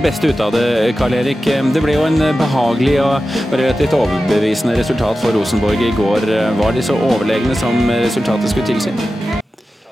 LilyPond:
<<
  \new Staff \with { instrumentName = "Cello" } { \time 4/4 \key aes \major \tempo 4 = 128 f'4 r2 f16 ees'16 f'8 | bes'8 g'8 r2 f16 ees'16 f'8 | bes'8 g'8 r2 bes16 ees'16 f'8 | f'8 r8 f'4. aes'16 f'8 aes'8 f'16~ |
f'4~ f'16 ees'8. ees'4 r8 f'8 | }
  \new Staff \with { instrumentName = "Clean electric guitar" } { \clef bass \time 4/4 \key aes \major <aes, ees aes>8 <aes, ees>8 <aes, ees>8 <aes, ees>8 <aes, ees aes>8 <aes, ees>8 <aes, ees>8 <aes, ees>8 | <c g c'>8 <c g>8 <c g>8 <c g>8 <c g c'>8 <c g>8 <c g>8 <c g c'>8 | <ees g bes>8 <ees g>8 <ees g>8 <ees g>8 <ees g bes>8 g8 <ees g>8 <ees g>8 | <f c' f'>8 <f c'>8 <f c'>8 <f c'>8 <f c' f'>8 <f c'>8 <f c'>8 <f c' f'>8 |
<aes, ees aes>8 <aes, ees>8 <aes, ees>8 <aes, ees>8 <aes, ees aes>8 aes,8 <aes, ees>8 <aes, ees>8 | }
  \new Staff \with { instrumentName = "Distorted electric guitar" } { \clef bass \time 4/4 \key aes \major <aes, ees aes>4. <aes, ees aes>2~ <aes, ees aes>8 | <c g c'>4. <c g c'>2~ <c g c'>8 | <ees bes ees'>4. <ees bes ees'>2~ <ees bes ees'>8 | <f, c f>4. <f, c f>2~ <f, c f>8 |
<aes, ees aes>4. <aes, ees aes>2~ <aes, ees aes>8 | }
  \new Staff \with { instrumentName = "Overdriven electric guitar" } { \clef bass \time 4/4 \key aes \major r1 | r1 | r1 | <f, c f>2.~ <f, c f>8 <f, c f>8 |
<aes, ees aes>2.~ <aes, ees aes>8 <aes, ees aes>8 | }
  \new Staff \with { instrumentName = "Picked electric bass" } { \clef bass \time 4/4 \key aes \major aes,8 r16 aes,8 r16 aes,8. aes,16 ces8 r8. des,16 | c,8 r16 c8 r16 c8. c,16 ees,8 r8. bes,,16 | ees,8 r16 ees8 r16 ees8. ees,16 bes,8 g,8 f,8 | f,8 r16 f8 r16 f8. f,16 aes,8 r8. ees,16 |
aes,8 r16 aes,8 r16 aes,8. aes,16 ces8 r8. des,16 | }
  \new DrumStaff \with { instrumentName = "Drums" } \drummode { \time 4/4 <hho bd>8 <hho bd>8 <hho sn>8 hho8 <hho bd>8 hho8 <hho sn>8 hho16 bd16 | <hho bd>8 <hho bd>8 <hho sn>16 sn16 hho8 <hho bd>8 hho8 <hho sn>8 hho16 bd16 | <hho bd>8 <hho bd>8 <hho sn>8 hho8 <hho bd>8 <hho bd>8 <hho sn>8 hho16 bd16 | <hho bd>8 <hho bd>8 <hho sn>8 hho8 <hho bd>8 hho8 <hho sn>8 hho16 bd16 |
<hho bd>8 <hho bd>8 <hho sn>8 hho8 <hho bd>8 hho8 <hho sn>8 hho16 bd16 | }
>>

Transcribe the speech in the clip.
det beste ut av det, Karl Erik. Det ble jo en behagelig og relativt overbevisende resultat for Rosenborg i går. Var de så overlegne som resultatet skulle tilsi?